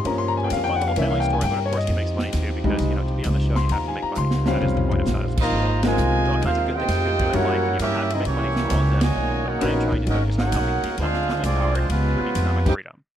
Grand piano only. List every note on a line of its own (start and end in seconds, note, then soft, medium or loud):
0.04 0.92 F3 soft
0.04 0.93 A#3 soft
0.04 0.93 C#4 medium
0.04 0.21 A#5 medium
0.18 0.35 C6 medium
0.28 0.32 A#5 medium
0.37 0.47 G#5 medium
0.44 0.50 G5 medium
0.53 0.67 F5 medium
0.64 0.80 G5 loud
0.75 0.86 F#5 medium
0.88 0.96 F5 medium
0.97 1.32 E3 soft
0.97 1.32 A#3 soft
0.97 1.32 C#4 medium
0.97 1.13 E5 medium
1.11 1.26 F5 medium
1.20 1.31 G5 medium
1.33 1.41 G#5 medium
1.44 1.58 G5 medium
1.55 1.72 A#4 medium
1.66 1.76 C#5 medium
1.77 2.43 D#5 medium
2.64 2.90 G3 medium
2.64 2.90 G#3 soft
2.64 2.91 D#4 medium
3.56 3.70 C6 medium
3.72 3.86 A#5 medium
3.88 4.01 G#5 medium
4.03 4.16 A#5 medium
4.18 4.47 C6 medium
4.46 5.04 F3 soft
4.46 5.04 G3 soft
4.46 5.04 C4 medium
4.46 5.03 C#4 medium
4.46 5.42 F5 medium
5.83 6.40 G#3 medium
5.83 6.40 C4 medium
5.83 6.41 D#4 medium
5.83 6.41 F4 medium
5.83 6.41 A#4 medium
7.33 7.62 G3 medium
7.33 7.62 C#4 medium
7.33 7.62 E4 medium
7.33 7.62 F#4 medium
7.33 7.63 A#4 medium
9.61 9.89 B3 medium
9.61 9.90 C#4 medium
9.61 9.90 D#4 medium
9.61 9.90 F#4 medium
9.61 9.90 A#4 medium
12.65 12.76 G3 medium
12.65 12.76 A#3 medium
12.65 12.76 C4 medium
12.65 12.76 D#4 medium
12.65 12.76 G4 medium